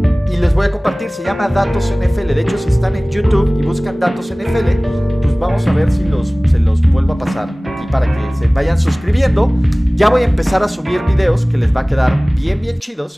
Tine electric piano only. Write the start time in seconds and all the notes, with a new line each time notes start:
0.04 D5
0.84 C5
1.26 A3 A#3 F4
1.64 A#4
2.44 G4
3.24 A3 A#3 F4 A4
4.44 A#3 F4 A4 A#4
4.84 D5
5.66 F#3 G#3 D4
6.86 E3 G3 C#4
9.26 F3 A#3 D4